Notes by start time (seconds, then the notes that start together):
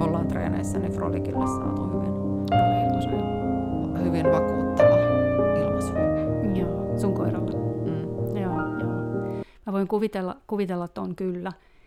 Already playing: C2 G2 G3 D#5
0.17 F2
0.45 G2
0.75 G3
1.05 G2
1.34 C4 G5 A#5
1.41 C6 D6
1.64 G2
1.93 G3
2.24 G2
2.52 A#1 F5
2.82 F2
3.12 G#3
3.41 F2
3.71 D#2
3.99 F2
4.25 G#3 C5
4.53 F2
4.79 A#1 D5
5.09 F2
5.39 G#3
5.69 F2
5.95 D#2 D#5
6.27 A#2
6.58 G3
6.90 A#2
7.21 A2
7.54 A#2
7.85 G3
8.18 A#2
8.50 D#4 G5 A#5
8.56 D#6 F6
8.81 A#2
9.14 G3